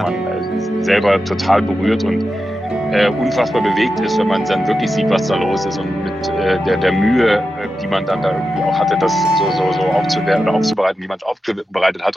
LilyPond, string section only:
\new Staff \with { instrumentName = "String section" } { \clef bass \time 6/8 \key d \major \tempo 4. = 45 <fis, cis a>2. | <d e fis>2. | <e, g>2. | <d e fis>2. | }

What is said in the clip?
wo man äh, selber total berührt und äh, unfassbar bewegt ist, wenn man dann wirklich sieht, was da los ist und mit äh, der, der Mühe, äh, die man dann da irgendwie auch hatte, das so, so, so aufzuwerten oder aufzubereiten, wie man es aufbereitet hat.